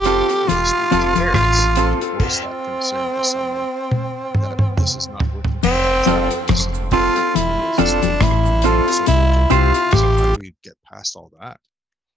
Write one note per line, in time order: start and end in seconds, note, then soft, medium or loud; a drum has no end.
0.00 0.21 F1 loud
0.00 0.50 G4 loud
0.04 0.28 C4 medium
0.04 0.26 C4 medium
0.04 0.29 F4 medium
0.04 0.27 F4 medium
0.04 0.29 A4 medium
0.04 0.27 A4 medium
0.04 closed hi-hat medium
0.04 cabasa soft
0.29 0.48 C4 medium
0.29 0.48 F4 medium
0.29 0.49 A4 medium
0.29 closed hi-hat medium
0.48 0.70 E1 medium
0.48 0.63 E2 medium
0.48 1.34 F4 loud
0.48 closed hi-hat medium
0.48 cabasa medium
0.91 1.13 F1 loud
0.91 1.06 F2 medium
0.91 1.15 C4 loud
0.91 1.12 C4 medium
0.91 1.15 F4 medium
0.91 1.13 F4 medium
0.91 1.15 A4 loud
0.91 1.13 A4 medium
0.91 closed hi-hat medium
0.91 cabasa medium
1.15 1.33 F1 medium
1.15 1.26 F2 medium
1.15 muted clean electric guitar stroke soft
1.15 closed hi-hat medium
1.15 cabasa medium
1.34 1.93 A1 medium
1.34 1.60 A2 medium
1.34 1.91 F4 loud
1.34 kick loud
1.34 cross-stick medium
1.34 closed hi-hat medium
1.57 muted clean electric guitar stroke soft
1.57 cabasa soft
1.76 2.00 C4 medium
1.76 1.98 C4 medium
1.76 2.00 F4 medium
1.76 1.98 F4 medium
1.76 2.01 A4 loud
1.76 1.99 A4 medium
1.76 closed hi-hat medium
1.76 cabasa medium
2.01 2.20 C4 medium
2.01 2.20 F4 medium
2.01 2.20 A4 medium
2.01 closed hi-hat medium
2.20 5.17 C4 medium
2.20 kick loud
2.20 crash medium
3.91 high tom medium
4.35 mid tom medium
4.59 mid tom medium
4.77 mid tom medium
5.20 floor tom loud
5.45 floor tom medium
5.63 6.01 F1 loud
5.63 5.89 F2 medium
5.63 6.46 C4 loud
5.63 crash loud
5.63 cabasa medium
6.06 6.28 F1 loud
6.06 6.21 F2 medium
6.06 6.30 C4 medium
6.06 6.28 C4 loud
6.06 6.30 F4 medium
6.06 6.28 F4 medium
6.06 6.31 A4 loud
6.06 6.28 A4 medium
6.06 closed hi-hat medium
6.06 cabasa medium
6.30 closed hi-hat medium
6.30 cabasa medium
6.48 7.08 F1 loud
6.48 6.75 F2 medium
6.48 kick loud
6.48 cross-stick loud
6.48 closed hi-hat medium
6.74 cabasa medium
6.91 7.15 C4 medium
6.91 7.13 C4 medium
6.91 7.15 F4 medium
6.91 7.37 F4 medium
6.91 7.14 F4 medium
6.91 7.16 A4 loud
6.91 7.14 A4 medium
6.91 kick medium
6.91 open hi-hat medium
6.91 cabasa soft
7.16 7.35 C4 medium
7.16 7.35 F4 medium
7.16 7.35 A4 medium
7.16 muted clean electric guitar stroke soft
7.16 closed hi-hat soft
7.35 7.57 E1 loud
7.35 7.50 E2 loud
7.35 7.80 E4 medium
7.35 closed hi-hat medium
7.35 cabasa medium
7.78 8.00 F1 loud
7.78 7.93 F2 medium
7.78 8.02 C4 loud
7.78 7.99 C4 medium
7.78 8.24 D4 medium
7.78 8.02 F4 loud
7.78 7.99 F4 loud
7.78 8.02 A4 loud
7.78 8.00 A4 loud
7.78 closed hi-hat medium
7.78 cabasa medium
8.02 8.23 F1 medium
8.02 8.14 F2 medium
8.02 closed hi-hat medium
8.02 cabasa medium
8.21 8.80 A1 loud
8.21 8.47 A2 medium
8.21 8.67 E4 medium
8.21 kick loud
8.21 cross-stick loud
8.21 closed hi-hat loud
8.45 cabasa medium
8.62 8.86 C4 medium
8.62 8.85 C4 medium
8.62 8.87 F4 medium
8.62 8.85 F4 medium
8.62 9.07 F4 medium
8.62 8.88 A4 medium
8.62 closed hi-hat medium
8.62 cabasa medium
8.66 8.86 A4 medium
8.88 9.07 C4 medium
8.88 9.07 F4 medium
8.88 9.07 A4 medium
8.88 closed hi-hat soft
9.06 9.45 C2 loud
9.06 9.33 C3 medium
9.06 9.52 E4 loud
9.06 closed hi-hat loud
9.06 cabasa medium
9.50 9.72 C2 loud
9.50 9.64 C3 medium
9.50 9.74 C4 medium
9.50 9.71 E4 medium
9.50 9.74 E4 medium
9.50 9.95 F4 loud
9.50 9.71 G4 medium
9.50 9.74 G4 loud
9.50 9.72 C5 loud
9.50 closed hi-hat medium
9.50 cabasa medium
9.74 closed hi-hat medium
9.74 cabasa medium
9.91 10.37 A1 loud
9.91 10.18 A2 medium
9.91 10.37 G4 loud
9.91 kick loud
9.91 cross-stick loud
9.91 closed hi-hat medium
10.18 cabasa medium